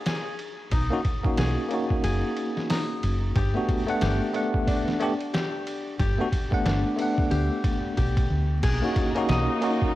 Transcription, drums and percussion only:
0.06 snare, ride
0.39 ride
0.71 kick, ride
1.05 kick, ride
1.24 kick
1.37 snare, ride
1.71 ride
1.90 kick
2.04 ride
2.37 ride
2.57 snare
2.70 snare, open hi-hat
3.03 ride
3.35 kick, ride
3.69 kick, ride
3.88 ride
4.01 snare, ride
4.35 ride
4.54 kick
4.67 kick, ride
4.88 snare
5.01 ride
5.20 ride
5.34 snare, ride
5.67 ride
5.99 kick, ride
6.32 kick, ride
6.52 kick
6.66 snare, ride
6.99 ride
7.18 kick
7.31 ride
7.64 kick, ride
7.97 kick, ride
8.17 kick, ride
8.63 kick, crash, ride
8.96 kick, ride
9.16 ride
9.29 snare, ride
9.62 ride
9.82 kick

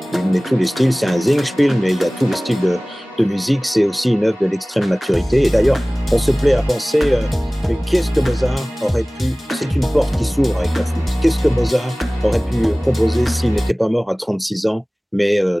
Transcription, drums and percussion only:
0.02 tambourine
0.13 snare, closed hi-hat, tambourine
0.33 tambourine
0.45 snare
0.64 closed hi-hat, tambourine
0.77 snare, closed hi-hat, tambourine
0.96 tambourine
1.08 snare, open hi-hat
1.27 tambourine
1.33 closed hi-hat
1.39 snare, closed hi-hat, tambourine
1.58 closed hi-hat, tambourine
1.70 snare
1.89 tambourine
2.01 snare, closed hi-hat, tambourine
2.20 closed hi-hat, tambourine
2.33 snare, open hi-hat
2.51 tambourine
4.82 snare
5.02 snare
5.14 kick, snare, open hi-hat, crash, tambourine
5.33 open hi-hat
5.45 open hi-hat, tambourine
5.64 open hi-hat, tambourine
5.76 snare, open hi-hat, tambourine
5.96 open hi-hat
6.07 open hi-hat, tambourine
6.27 open hi-hat, tambourine
6.39 open hi-hat, tambourine
6.58 open hi-hat
6.69 open hi-hat, tambourine
6.89 open hi-hat, tambourine
7.01 snare, open hi-hat, tambourine
7.21 open hi-hat
7.32 kick, open hi-hat, tambourine
7.52 open hi-hat, tambourine
7.63 kick, snare, open hi-hat, tambourine
7.83 open hi-hat
7.95 open hi-hat, tambourine
8.15 open hi-hat, tambourine
8.26 snare, open hi-hat, tambourine
8.46 open hi-hat
8.57 open hi-hat, tambourine
8.77 open hi-hat, tambourine
8.88 kick, open hi-hat, tambourine
9.08 open hi-hat
9.20 kick, open hi-hat, tambourine
9.39 open hi-hat, tambourine
9.51 snare, open hi-hat, tambourine
9.70 kick, open hi-hat
9.82 open hi-hat, tambourine
10.02 open hi-hat, tambourine
10.13 kick, snare, open hi-hat, tambourine
10.33 open hi-hat
10.44 open hi-hat, tambourine
10.64 open hi-hat, tambourine
10.76 snare, open hi-hat, tambourine
10.95 open hi-hat
11.07 open hi-hat, tambourine
11.27 open hi-hat, tambourine
11.38 open hi-hat, tambourine
11.58 open hi-hat
11.69 open hi-hat, tambourine
11.89 open hi-hat, tambourine
12.01 snare, open hi-hat, tambourine
12.21 open hi-hat
12.32 kick, open hi-hat, tambourine
12.52 open hi-hat, tambourine
12.64 kick, snare, open hi-hat, tambourine
12.83 open hi-hat
12.94 open hi-hat, tambourine
13.13 open hi-hat, tambourine
13.25 snare, open hi-hat, tambourine
13.46 open hi-hat
13.58 open hi-hat, tambourine

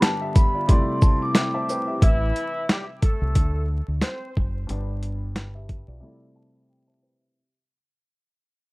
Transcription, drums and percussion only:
0.02 snare, closed hi-hat
0.36 kick, closed hi-hat, shaker
0.69 kick, closed hi-hat
1.02 kick, shaker
1.35 snare, closed hi-hat
1.69 shaker
2.02 kick, closed hi-hat
2.36 closed hi-hat
2.69 snare, closed hi-hat
3.02 kick, closed hi-hat
3.35 kick, closed hi-hat
4.01 snare, closed hi-hat
4.37 kick
4.69 closed hi-hat
5.03 closed hi-hat
5.36 snare, closed hi-hat
5.69 kick, closed hi-hat

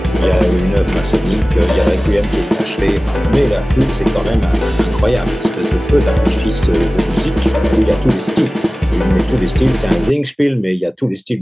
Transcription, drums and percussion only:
0.04 kick, ride
0.14 snare
0.23 ride
0.33 kick
0.41 snare, ride
0.50 snare
0.59 ride
0.76 kick, ride
0.87 snare
0.96 snare, ride
1.13 snare, ride
1.24 snare
1.32 snare, ride
1.42 kick
1.51 kick, ride
1.60 snare
1.69 open hi-hat
1.87 snare, ride
1.96 snare
2.05 kick, ride
2.24 ride
2.33 snare
2.42 ride
2.51 snare
2.60 snare, ride
2.69 snare
2.78 snare, ride
2.88 snare, ride
2.97 kick, ride
3.06 snare
3.15 ride
3.25 kick
3.33 snare, ride
3.43 snare
3.52 ride
3.70 kick, ride
3.80 snare
3.88 snare, ride
4.06 snare, ride
4.17 snare
4.25 snare, ride
4.34 kick
4.43 kick, ride
4.53 snare
4.61 open hi-hat
4.79 snare, ride
4.90 snare
4.98 kick, ride
5.16 ride
5.26 snare
5.34 ride
5.45 snare
5.53 ride
5.64 snare
5.71 kick, ride
5.89 kick, ride
5.99 snare
6.08 ride
6.17 kick
6.25 snare, ride
6.36 snare
6.44 ride
6.63 kick, ride
6.73 snare
6.80 snare, ride
6.98 snare, ride
7.09 snare
7.17 snare
7.27 ride
7.36 snare
7.46 snare
7.55 ride
7.64 snare
7.73 snare
7.82 ride
7.90 snare
8.09 snare
8.19 ride
8.27 snare
8.37 snare
8.46 ride
8.55 snare
8.64 snare
8.74 ride
8.82 kick, ride
8.92 snare
9.01 ride
9.11 kick
9.19 snare, ride
9.29 snare
9.38 ride
9.56 kick, ride
9.66 snare
9.74 snare, ride
9.91 snare, ride
10.02 snare

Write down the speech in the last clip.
il y a une œuvre maçonnique, euh, il y a le Requiem qui est inachevé. Enfin, mais la flûte, c'est quand même euh, incroyable, espèce de feu d'artifice de musique où il y a tous les styles. Il met tous les styles, c'est un Singspiel, mais il y a tous les styles